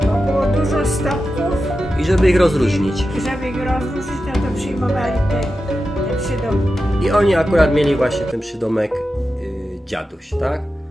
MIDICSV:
0, 0, Header, 1, 5, 480
1, 0, Start_track
1, 0, Tempo, 540541
1, 13, Time_signature, 4, 2, 24, 8
1, 7383, End_track
2, 0, Start_track
2, 0, Title_t, "Balafon"
2, 0, Program_c, 0, 12
2, 0, Note_on_c, 0, 74, 93
2, 239, Note_on_c, 0, 73, 84
2, 258, Note_off_c, 0, 74, 0
2, 374, Note_on_c, 0, 74, 96
2, 386, Note_off_c, 0, 73, 0
2, 474, Note_on_c, 0, 71, 78
2, 491, Note_off_c, 0, 74, 0
2, 614, Note_on_c, 0, 69, 80
2, 623, Note_off_c, 0, 71, 0
2, 716, Note_on_c, 0, 67, 79
2, 720, Note_off_c, 0, 69, 0
2, 952, Note_on_c, 0, 69, 80
2, 974, Note_off_c, 0, 67, 0
2, 1207, Note_on_c, 0, 71, 76
2, 1212, Note_off_c, 0, 69, 0
2, 1343, Note_on_c, 0, 73, 77
2, 1351, Note_off_c, 0, 71, 0
2, 1445, Note_on_c, 0, 74, 73
2, 1456, Note_off_c, 0, 73, 0
2, 2617, Note_off_c, 0, 74, 0
2, 4340, Note_on_c, 0, 73, 89
2, 4400, Note_off_c, 0, 73, 0
2, 4474, Note_on_c, 0, 76, 91
2, 4704, Note_on_c, 0, 74, 89
2, 4720, Note_off_c, 0, 76, 0
2, 5045, Note_on_c, 0, 73, 82
2, 5063, Note_off_c, 0, 74, 0
2, 5294, Note_on_c, 0, 74, 79
2, 5295, Note_on_c, 0, 66, 79
2, 5298, Note_off_c, 0, 73, 0
2, 5415, Note_on_c, 0, 71, 75
2, 5433, Note_off_c, 0, 74, 0
2, 5743, Note_off_c, 0, 71, 0
2, 5765, Note_on_c, 0, 67, 75
2, 5789, Note_off_c, 0, 66, 0
2, 6259, Note_on_c, 0, 71, 84
2, 6263, Note_off_c, 0, 67, 0
2, 6701, Note_off_c, 0, 71, 0
2, 6742, Note_on_c, 0, 74, 96
2, 7210, Note_on_c, 0, 73, 88
2, 7230, Note_off_c, 0, 74, 0
2, 7274, Note_off_c, 0, 73, 0
2, 7285, Note_on_c, 0, 73, 69
2, 7336, Note_off_c, 0, 73, 0
2, 7347, Note_on_c, 0, 73, 75
2, 7383, Note_off_c, 0, 73, 0
2, 7383, End_track
3, 0, Start_track
3, 0, Title_t, "Kora"
3, 0, Program_c, 1, 46
3, 0, Note_on_c, 1, 64, 60
3, 8, Note_on_c, 1, 43, 90
3, 250, Note_on_c, 1, 69, 65
3, 383, Note_on_c, 1, 79, 52
3, 499, Note_on_c, 1, 50, 76
3, 629, Note_on_c, 1, 67, 66
3, 741, Note_on_c, 1, 71, 65
3, 870, Note_off_c, 1, 50, 0
3, 881, Note_on_c, 1, 50, 80
3, 1021, Note_off_c, 1, 43, 0
3, 1021, Note_off_c, 1, 50, 0
3, 1110, Note_off_c, 1, 64, 0
3, 1114, Note_on_c, 1, 64, 59
3, 1210, Note_off_c, 1, 79, 0
3, 1219, Note_on_c, 1, 50, 83
3, 1346, Note_off_c, 1, 64, 0
3, 1349, Note_on_c, 1, 64, 56
3, 1420, Note_off_c, 1, 69, 0
3, 1455, Note_on_c, 1, 66, 57
3, 1509, Note_off_c, 1, 67, 0
3, 1583, Note_off_c, 1, 66, 0
3, 1586, Note_on_c, 1, 66, 77
3, 1692, Note_off_c, 1, 64, 0
3, 1696, Note_on_c, 1, 64, 66
3, 1832, Note_off_c, 1, 71, 0
3, 1935, Note_on_c, 1, 43, 82
3, 1983, Note_off_c, 1, 50, 0
3, 1988, Note_off_c, 1, 66, 0
3, 2180, Note_on_c, 1, 69, 58
3, 2415, Note_on_c, 1, 50, 69
3, 2552, Note_on_c, 1, 67, 63
3, 2659, Note_on_c, 1, 71, 65
3, 2788, Note_off_c, 1, 50, 0
3, 2798, Note_on_c, 1, 50, 85
3, 2944, Note_off_c, 1, 43, 0
3, 2944, Note_off_c, 1, 50, 0
3, 3033, Note_off_c, 1, 64, 0
3, 3037, Note_on_c, 1, 64, 60
3, 3144, Note_on_c, 1, 50, 81
3, 3272, Note_off_c, 1, 64, 0
3, 3275, Note_on_c, 1, 64, 57
3, 3350, Note_off_c, 1, 69, 0
3, 3382, Note_on_c, 1, 66, 64
3, 3435, Note_off_c, 1, 67, 0
3, 3510, Note_off_c, 1, 66, 0
3, 3513, Note_on_c, 1, 66, 79
3, 3620, Note_off_c, 1, 64, 0
3, 3623, Note_on_c, 1, 64, 72
3, 3751, Note_off_c, 1, 71, 0
3, 3856, Note_on_c, 1, 43, 79
3, 3903, Note_off_c, 1, 50, 0
3, 3910, Note_off_c, 1, 66, 0
3, 4346, Note_on_c, 1, 50, 65
3, 4483, Note_on_c, 1, 67, 63
3, 4586, Note_on_c, 1, 71, 65
3, 4704, Note_off_c, 1, 50, 0
3, 4714, Note_on_c, 1, 50, 83
3, 4862, Note_off_c, 1, 43, 0
3, 4862, Note_off_c, 1, 50, 0
3, 4952, Note_off_c, 1, 64, 0
3, 4956, Note_on_c, 1, 64, 58
3, 5064, Note_on_c, 1, 50, 81
3, 5193, Note_off_c, 1, 64, 0
3, 5196, Note_on_c, 1, 64, 59
3, 5305, Note_on_c, 1, 66, 54
3, 5358, Note_off_c, 1, 67, 0
3, 5434, Note_off_c, 1, 66, 0
3, 5437, Note_on_c, 1, 66, 76
3, 5541, Note_off_c, 1, 64, 0
3, 5545, Note_on_c, 1, 64, 65
3, 5678, Note_off_c, 1, 71, 0
3, 5788, Note_on_c, 1, 43, 78
3, 5820, Note_off_c, 1, 50, 0
3, 5842, Note_off_c, 1, 66, 0
3, 5919, Note_on_c, 1, 74, 60
3, 6027, Note_on_c, 1, 67, 60
3, 6153, Note_off_c, 1, 74, 0
3, 6156, Note_on_c, 1, 74, 52
3, 6244, Note_off_c, 1, 43, 0
3, 6255, Note_on_c, 1, 43, 64
3, 6394, Note_on_c, 1, 73, 57
3, 6496, Note_on_c, 1, 76, 59
3, 6631, Note_on_c, 1, 55, 76
3, 6734, Note_on_c, 1, 66, 65
3, 6777, Note_off_c, 1, 43, 0
3, 6777, Note_off_c, 1, 55, 0
3, 6787, Note_off_c, 1, 67, 0
3, 6869, Note_off_c, 1, 64, 0
3, 6873, Note_on_c, 1, 64, 56
3, 6978, Note_on_c, 1, 50, 72
3, 7032, Note_off_c, 1, 73, 0
3, 7114, Note_off_c, 1, 66, 0
3, 7118, Note_on_c, 1, 66, 61
3, 7140, Note_off_c, 1, 74, 0
3, 7219, Note_off_c, 1, 66, 0
3, 7223, Note_on_c, 1, 66, 62
3, 7351, Note_on_c, 1, 57, 77
3, 7383, Note_off_c, 1, 50, 0
3, 7383, Note_off_c, 1, 57, 0
3, 7383, Note_off_c, 1, 64, 0
3, 7383, Note_off_c, 1, 66, 0
3, 7383, Note_off_c, 1, 76, 0
3, 7383, End_track
4, 0, Start_track
4, 0, Title_t, "Upright bass"
4, 0, Program_c, 2, 32
4, 15, Note_on_c, 2, 31, 83
4, 359, Note_off_c, 2, 31, 0
4, 388, Note_on_c, 2, 31, 81
4, 707, Note_off_c, 2, 31, 0
4, 738, Note_on_c, 2, 33, 81
4, 958, Note_off_c, 2, 33, 0
4, 982, Note_on_c, 2, 38, 91
4, 1324, Note_off_c, 2, 38, 0
4, 1351, Note_on_c, 2, 38, 91
4, 1670, Note_off_c, 2, 38, 0
4, 1700, Note_on_c, 2, 37, 98
4, 1920, Note_off_c, 2, 37, 0
4, 1938, Note_on_c, 2, 31, 89
4, 2283, Note_off_c, 2, 31, 0
4, 2313, Note_on_c, 2, 31, 79
4, 2631, Note_off_c, 2, 31, 0
4, 2656, Note_on_c, 2, 37, 80
4, 2878, Note_off_c, 2, 37, 0
4, 2898, Note_on_c, 2, 38, 86
4, 3243, Note_off_c, 2, 38, 0
4, 3280, Note_on_c, 2, 38, 94
4, 3595, Note_off_c, 2, 38, 0
4, 3626, Note_on_c, 2, 37, 88
4, 3843, Note_off_c, 2, 37, 0
4, 3868, Note_on_c, 2, 31, 90
4, 4207, Note_off_c, 2, 31, 0
4, 4243, Note_on_c, 2, 31, 81
4, 4555, Note_off_c, 2, 31, 0
4, 4588, Note_on_c, 2, 31, 79
4, 4803, Note_off_c, 2, 31, 0
4, 4828, Note_on_c, 2, 38, 89
4, 5167, Note_off_c, 2, 38, 0
4, 5200, Note_on_c, 2, 38, 92
4, 5293, Note_off_c, 2, 38, 0
4, 5306, Note_on_c, 2, 35, 73
4, 5517, Note_off_c, 2, 35, 0
4, 5550, Note_on_c, 2, 33, 76
4, 5759, Note_off_c, 2, 33, 0
4, 5786, Note_on_c, 2, 31, 92
4, 6124, Note_off_c, 2, 31, 0
4, 6158, Note_on_c, 2, 43, 78
4, 6470, Note_off_c, 2, 43, 0
4, 6498, Note_on_c, 2, 28, 79
4, 6716, Note_off_c, 2, 28, 0
4, 6735, Note_on_c, 2, 38, 91
4, 6857, Note_off_c, 2, 38, 0
4, 6870, Note_on_c, 2, 38, 75
4, 7383, Note_off_c, 2, 38, 0
4, 7383, End_track
5, 0, Start_track
5, 0, Title_t, "Djembe"
5, 21, Note_on_c, 9, 62, 65
5, 21, Note_on_c, 9, 64, 75
5, 110, Note_off_c, 9, 62, 0
5, 110, Note_off_c, 9, 64, 0
5, 398, Note_on_c, 9, 63, 50
5, 487, Note_off_c, 9, 63, 0
5, 505, Note_on_c, 9, 62, 22
5, 594, Note_off_c, 9, 62, 0
5, 747, Note_on_c, 9, 62, 22
5, 747, Note_on_c, 9, 64, 69
5, 836, Note_off_c, 9, 62, 0
5, 836, Note_off_c, 9, 64, 0
5, 885, Note_on_c, 9, 62, 19
5, 885, Note_on_c, 9, 63, 49
5, 973, Note_off_c, 9, 62, 0
5, 973, Note_off_c, 9, 63, 0
5, 987, Note_on_c, 9, 62, 64
5, 1076, Note_off_c, 9, 62, 0
5, 1355, Note_on_c, 9, 63, 47
5, 1355, Note_on_c, 9, 64, 51
5, 1444, Note_off_c, 9, 63, 0
5, 1444, Note_off_c, 9, 64, 0
5, 1462, Note_on_c, 9, 62, 20
5, 1550, Note_off_c, 9, 62, 0
5, 1831, Note_on_c, 9, 63, 51
5, 1919, Note_off_c, 9, 63, 0
5, 1936, Note_on_c, 9, 62, 66
5, 1936, Note_on_c, 9, 64, 68
5, 2025, Note_off_c, 9, 62, 0
5, 2025, Note_off_c, 9, 64, 0
5, 2313, Note_on_c, 9, 62, 19
5, 2313, Note_on_c, 9, 63, 46
5, 2402, Note_off_c, 9, 62, 0
5, 2402, Note_off_c, 9, 63, 0
5, 2424, Note_on_c, 9, 62, 24
5, 2513, Note_off_c, 9, 62, 0
5, 2655, Note_on_c, 9, 62, 21
5, 2655, Note_on_c, 9, 64, 72
5, 2744, Note_off_c, 9, 62, 0
5, 2744, Note_off_c, 9, 64, 0
5, 2788, Note_on_c, 9, 62, 21
5, 2788, Note_on_c, 9, 63, 52
5, 2877, Note_off_c, 9, 62, 0
5, 2877, Note_off_c, 9, 63, 0
5, 2888, Note_on_c, 9, 62, 64
5, 2977, Note_off_c, 9, 62, 0
5, 3271, Note_on_c, 9, 63, 55
5, 3271, Note_on_c, 9, 64, 49
5, 3360, Note_off_c, 9, 63, 0
5, 3360, Note_off_c, 9, 64, 0
5, 3379, Note_on_c, 9, 62, 19
5, 3468, Note_off_c, 9, 62, 0
5, 3757, Note_on_c, 9, 63, 61
5, 3846, Note_off_c, 9, 63, 0
5, 3860, Note_on_c, 9, 62, 74
5, 3860, Note_on_c, 9, 64, 73
5, 3949, Note_off_c, 9, 62, 0
5, 3949, Note_off_c, 9, 64, 0
5, 4108, Note_on_c, 9, 62, 23
5, 4197, Note_off_c, 9, 62, 0
5, 4238, Note_on_c, 9, 63, 61
5, 4327, Note_off_c, 9, 63, 0
5, 4343, Note_on_c, 9, 62, 24
5, 4431, Note_off_c, 9, 62, 0
5, 4576, Note_on_c, 9, 62, 25
5, 4576, Note_on_c, 9, 64, 68
5, 4665, Note_off_c, 9, 62, 0
5, 4665, Note_off_c, 9, 64, 0
5, 4713, Note_on_c, 9, 62, 21
5, 4713, Note_on_c, 9, 63, 62
5, 4802, Note_off_c, 9, 62, 0
5, 4802, Note_off_c, 9, 63, 0
5, 4819, Note_on_c, 9, 62, 65
5, 4908, Note_off_c, 9, 62, 0
5, 5053, Note_on_c, 9, 62, 24
5, 5142, Note_off_c, 9, 62, 0
5, 5194, Note_on_c, 9, 64, 38
5, 5283, Note_off_c, 9, 64, 0
5, 5304, Note_on_c, 9, 64, 44
5, 5393, Note_off_c, 9, 64, 0
5, 5442, Note_on_c, 9, 64, 52
5, 5531, Note_off_c, 9, 64, 0
5, 5544, Note_on_c, 9, 62, 50
5, 5633, Note_off_c, 9, 62, 0
5, 5669, Note_on_c, 9, 62, 61
5, 5757, Note_off_c, 9, 62, 0
5, 5775, Note_on_c, 9, 64, 63
5, 5863, Note_off_c, 9, 64, 0
5, 6014, Note_on_c, 9, 62, 64
5, 6103, Note_off_c, 9, 62, 0
5, 6144, Note_on_c, 9, 63, 51
5, 6233, Note_off_c, 9, 63, 0
5, 6247, Note_on_c, 9, 62, 24
5, 6336, Note_off_c, 9, 62, 0
5, 6627, Note_on_c, 9, 63, 57
5, 6715, Note_off_c, 9, 63, 0
5, 6734, Note_on_c, 9, 64, 69
5, 6823, Note_off_c, 9, 64, 0
5, 6862, Note_on_c, 9, 62, 23
5, 6950, Note_off_c, 9, 62, 0
5, 6961, Note_on_c, 9, 62, 64
5, 7049, Note_off_c, 9, 62, 0
5, 7098, Note_on_c, 9, 63, 51
5, 7187, Note_off_c, 9, 63, 0
5, 7199, Note_on_c, 9, 62, 19
5, 7288, Note_off_c, 9, 62, 0
5, 7383, End_track
0, 0, End_of_file